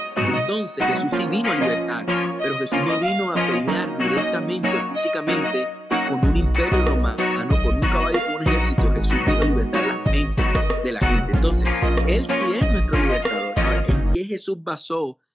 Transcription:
Already playing: downlifter
0.16 clean electric guitar F#3 B3 D#4 F#4, synth stab G#3 B3 D#4 F#4
0.33 violin section D#5
0.80 clean electric guitar F#3 B3 D#4 F#4, synth stab G#3 B3 D#4 F#4, violin section F#5
0.97 muted clean electric guitar stroke
1.12 synth stab F3 A#3 C#4 F4
1.44 clean electric guitar F3 A#3 C#4 F4
1.61 synth stab F3 A#3 C#4 F4, violin section D#5
2.07 synth stab F3 A#3 C#4 F4, clean electric guitar F3 A#3 C#4 F4, violin section C#5
2.25 muted clean electric guitar stroke
2.40 violin section D#5
2.72 synth stab F3 A#3 C#4 F4, clean electric guitar F3 A#3 C#4 F4
2.89 violin section D#5
3.04 violin section F5
3.35 synth stab F3 A#3 C#4 F4, clean electric guitar F3 A#3 C#4 F4, violin section D#5
3.67 synth stab F#3 A#3 C#4 D#4
4.00 clean electric guitar F#3 A#3 D#4 F#4
4.16 synth stab F#3 A#3 C#4 D#4, violin section D#5
4.63 synth stab F#3 A#3 C#4 D#4, clean electric guitar F#3 A#3 D#4 F#4, violin section C#5
4.80 muted clean electric guitar stroke
4.95 violin section D#5
5.27 synth stab F#3 A#3 C#4 D#4, clean electric guitar F#3 A#3 D#4 F#4
5.44 violin section D#5
5.91 clean electric guitar F#3 A#3 D#4 F#4, synth stab F#3 A#3 C#4 D#4, violin section F#5
6.08 muted clean electric guitar stroke
6.22 808-style bass B1, synth stab F#3 B3 D#4 F#4, kick
6.55 clean electric guitar F#3 B3 D#4 F#4, closed hi-hat
6.72 808-style bass B1, synth stab F#3 B3 D#4 F#4, violin section D#5
6.87 cross-stick
7.18 synth stab F#3 B3 D#4 F#4, clean electric guitar F#3 B3 D#4 F#4, violin section C#5, closed hi-hat
7.35 muted clean electric guitar stroke
7.51 808-style bass B1, violin section D#5, kick
7.82 clean electric guitar F#3 B3 D#4 F#4, synth stab F#3 B3 D#4 F#4, kick, closed hi-hat
7.99 violin section D#5
8.14 violin section F5, cross-stick
8.46 808-style bass A#1, clean electric guitar F#3 B3 D#4 F#4, synth stab F#3 B3 D#4 F#4, violin section D#5, closed hi-hat
8.78 808-style bass G#1, synth stab G#3 B3 D#4 F#4, kick
9.10 clean electric guitar F#3 B3 D#4 F#4, closed hi-hat
9.27 808-style bass G#1, synth stab G#3 B3 D#4 F#4, violin section D#5
9.42 cross-stick
9.73 clean electric guitar F#3 B3 D#4 F#4, synth stab G#3 B3 D#4 F#4, violin section C#5, closed hi-hat
9.91 muted clean electric guitar stroke
10.05 808-style bass G#1, violin section D#5, kick
10.37 clean electric guitar F#3 B3 D#4 F#4, synth stab G#3 B3 D#4 F#4, kick, closed hi-hat
10.54 violin section D#5, kick, cross-stick
10.70 cross-stick
11.01 808-style bass F1, clean electric guitar F#3 B3 D#4 F#4, synth stab G#3 B3 D#4 F#4, violin section F#5, kick, closed hi-hat
11.18 muted clean electric guitar stroke
11.33 808-style bass A#1, synth stab F3 A#3 C#4 F4, kick
11.65 clean electric guitar F3 A#3 C#4 F4, closed hi-hat
11.82 808-style bass A#1, synth stab F3 A#3 C#4 F4, violin section D#5
11.97 cross-stick
12.29 clean electric guitar F3 A#3 C#4 F4, synth stab F3 A#3 C#4 F4, violin section C#5, closed hi-hat
12.46 muted clean electric guitar stroke
12.61 808-style bass A#1, violin section D#5, kick
12.93 clean electric guitar F3 A#3 C#4 F4, synth stab F3 A#3 C#4 F4, kick, closed hi-hat
13.10 violin section D#5
13.25 violin section F5, cross-stick
13.56 808-style bass G#1, clean electric guitar F3 A#3 C#4 F4, synth stab F3 A#3 C#4 F4, violin section D#5, closed hi-hat
13.89 808-style bass F#1, synth stab F#3 A#3 C#4 D#4, kick

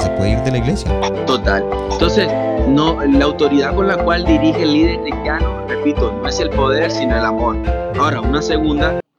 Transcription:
Already playing: nylon-string guitar C3
0.00 nylon-string guitar A3 C4 F4, trombone C4, charango A4 C5 F5, pan flute E5, bombo rim, bombo low
0.17 charango C5 F5
0.28 nylon-string guitar C3, charango A4, bombo low
0.32 charango C5 F5
0.56 nylon-string guitar A3 C4 F4, charango A4 C5, bombo low
0.61 charango F5
0.73 charango C5 F5, bombo low
0.86 nylon-string guitar G2, trombone G3, charango G4 B4 D5 G5 B5, pan flute B4, bombo low
1.14 trombone E3, nylon-string guitar G3 B3 D4, pan flute A4, charango B4 D5 G5 B5
1.31 charango B4 D5 B5
1.42 nylon-string guitar D3, trombone G3, pan flute B4, charango B4 G5, bombo low
1.46 charango D5 B5
1.71 nylon-string guitar G3 B3 D4, charango B4 D5 G5 B5, bombo rim, bombo low
1.86 charango B4 D5 B5, bombo low
1.99 nylon-string guitar A2, trombone A3, charango E4 A4 C5 E5 A5, pan flute C5, bombo low
2.26 nylon-string guitar A3 C4 E4, charango E4 A4 E5 A5, pan flute E5
2.32 trombone C4
2.42 charango E4 A4 A5
2.56 nylon-string guitar E2, charango E4 A4 E5 A5, bombo low
2.84 nylon-string guitar A3 C4 E4, charango E4 A4 E5 A5, bombo rim, bombo low
2.99 charango E4 A4 A5, bombo low
3.13 nylon-string guitar F2, trombone F3, charango A4 C5 F5, pan flute C5, bombo low
3.39 trombone F3, pan flute A4, charango A4 C5
3.43 nylon-string guitar A3 C4 F4, charango F5
3.56 charango C5 F5
3.68 nylon-string guitar C3, trombone F3, charango A4 C5 F5, pan flute C5, bombo low
3.97 nylon-string guitar A3 C4 F4, charango A4 C5 F5, bombo rim, bombo low
4.12 charango C5 F5, bombo low
4.25 nylon-string guitar A2, trombone C4, charango E4 A4 C5 E5 A5, pan flute E5, bombo low
4.53 trombone E3, nylon-string guitar A3 C4, charango E4 A4 E5 A5, pan flute A4, bombo rim
4.57 nylon-string guitar E4
4.68 charango E4 A4 A5
4.82 nylon-string guitar E2, charango E4 A4 E5 A5, bombo low
5.11 nylon-string guitar A3 C4 E4, charango E4 A4 E5 A5, bombo rim, bombo low
5.25 charango E4 A4 A5, bombo low
5.39 nylon-string guitar G2, charango G4 B4 D5 G5 B5, pan flute B4, bombo low
5.68 pan flute A4, charango B4 D5 G5 B5
5.81 charango B4 D5 B5
5.95 nylon-string guitar G3 B3 D4, pan flute B4, charango B4 D5 G5 B5, bombo low
6.24 charango B4 D5 G5 B5, bombo rim, bombo low
6.38 charango B4 D5 B5, bombo low
6.51 nylon-string guitar A2, charango E4 A4 C5 E5 A5, pan flute C5, bombo low
6.80 charango E4 A4 E5 A5, pan flute E5
6.88 pan flute D5
6.94 charango E4 A4 A5, pan flute E5
7.09 nylon-string guitar A3 C4 E4, charango E4 A4 E5 A5, bombo low
7.38 charango E4 A4 E5 A5, bombo low
7.53 charango E4 A4 A5, bombo low
7.65 nylon-string guitar F2, charango A4 C5 F5, pan flute C5, bombo low
7.94 pan flute G4, charango A4 C5 F5
8.08 charango C5 F5
8.22 nylon-string guitar A3 C4 F4, charango A4 C5 F5, pan flute A4, bombo low
8.49 charango A4 C5 F5, bombo low
8.63 charango C5 F5, bombo low
8.76 nylon-string guitar C3, trombone F3, charango A4 C5 F5, pan flute C5, bombo low

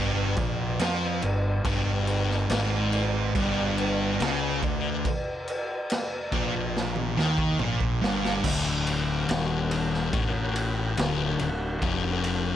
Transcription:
Already playing: fingered electric bass G1, distorted electric guitar G2
0.37 fingered electric bass A#1, distorted electric guitar A#2, kick, crash
0.79 fingered electric bass F2, distorted electric guitar F3, snare, crash
1.22 fingered electric bass G1, distorted electric guitar G2, crash
1.65 fingered electric bass G1, distorted electric guitar G2, kick, crash
2.07 crash
2.31 snare
2.50 fingered electric bass G#1, distorted electric guitar G#2, snare, crash
2.93 crash
3.35 fingered electric bass G1, distorted electric guitar G2, kick, crash
3.78 crash
4.20 fingered electric bass C#2, distorted electric guitar C#3, snare, crash
4.62 fingered electric bass D2, distorted electric guitar D3, kick, crash
5.05 kick, crash
5.48 crash
5.90 snare, crash
6.32 fingered electric bass A#1, distorted electric guitar A#2, kick, crash
6.77 snare
6.96 high tom
7.17 fingered electric bass D#2, distorted electric guitar D#3, snare
7.38 kick
7.59 fingered electric bass A#1, distorted electric guitar A#2, mid tom
7.81 kick
8.02 fingered electric bass G1, distorted electric guitar G2, snare
8.25 snare
8.44 fingered electric bass D1, distorted electric guitar D2, kick, crash
8.87 ride
9.28 fingered electric bass D#1, distorted electric guitar D#2, snare, ride
9.71 ride
9.94 snare
10.13 fingered electric bass A1, distorted electric guitar A2, kick, ride
10.56 ride
10.97 fingered electric bass D1, distorted electric guitar D2, snare, ride
11.39 fingered electric bass D1, distorted electric guitar D2, ride
11.82 fingered electric bass F1, distorted electric guitar F2, kick, ride
12.24 ride

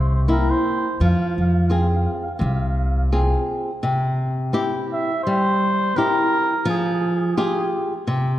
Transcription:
Already playing: upright bass C2, nylon-string guitar C3
0.01 muted trumpet C5
0.08 muted trumpet C5
0.14 muted trumpet C5
0.28 nylon-string guitar A#3 C4 E4, muted trumpet A#4
0.50 muted trumpet C5
1.00 upright bass F2, nylon-string guitar F3, muted trumpet F5
1.10 muted trumpet F5
1.21 muted trumpet F5
1.30 muted trumpet F5
1.38 upright bass F2, muted trumpet F5
1.46 muted trumpet F5
1.53 muted trumpet F5
1.59 muted trumpet F5
1.67 nylon-string guitar C4 F4, muted trumpet F5
1.71 nylon-string guitar G#4, muted trumpet F5
1.81 muted trumpet F5
1.89 muted trumpet F5
1.95 muted trumpet F5
2.05 muted trumpet F5
2.13 muted trumpet F5
2.22 muted trumpet F5
2.34 muted trumpet F5
2.39 upright bass C2, nylon-string guitar C3, muted trumpet F5
2.44 muted trumpet F5
2.54 muted trumpet F5
2.60 muted trumpet F5
2.69 muted trumpet F5
2.77 muted trumpet F5
2.85 muted trumpet F5
2.90 muted trumpet F5
2.97 muted trumpet F5
3.12 nylon-string guitar C4 F4 G#4
3.83 nylon-string guitar C3
4.53 nylon-string guitar C4 E4 G4
4.93 muted trumpet E5
5.24 nylon-string guitar G3, muted trumpet C5
5.96 nylon-string guitar C4 E4 G4, muted trumpet A#4
6.65 nylon-string guitar F3
6.70 muted trumpet G#4
6.78 muted trumpet G#4
6.84 muted trumpet G#4
6.93 muted trumpet G#4
7.00 muted trumpet G#4
7.07 muted trumpet G#4
7.16 muted trumpet G#4
7.27 muted trumpet G#4
7.32 muted trumpet G#4
7.37 nylon-string guitar F4 G4 G#4, muted trumpet G#4
7.45 muted trumpet G#4
7.56 muted trumpet G#4
8.07 nylon-string guitar C3

